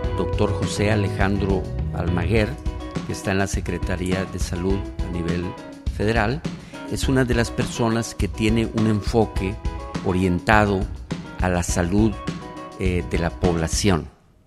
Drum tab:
HH |xxxx-xxxxxxx----|xxxx-xxxxxxx-xxx|xxxx-xxxxxxx-xxx|xxxx-xxxxxxx-xxx|
CP |----x-----------|----x-------x---|----x-------x---|----x-------x---|
SD |----o-----------|----o-------o---|----o-------o---|----o-------o---|
T1 |------------o---|----------------|----------------|----------------|
T2 |--------------o-|----------------|----------------|----------------|
FT |---------------o|----------------|----------------|----------------|
BD |o-o-----o-o-----|o-o-----o-o---o-|o-o-----o-o-----|o-o-----o-o---o-|

HH |xxxx-xxxxxxx-xxx|xxxx-xxxxxxx-xxx|
CP |----x-------x---|----x-------x---|
SD |----o-------o---|----o-------o---|
T1 |----------------|----------------|
T2 |----------------|----------------|
FT |----------------|----------------|
BD |o-o-----o-o---o-|o-o-----o-o---o-|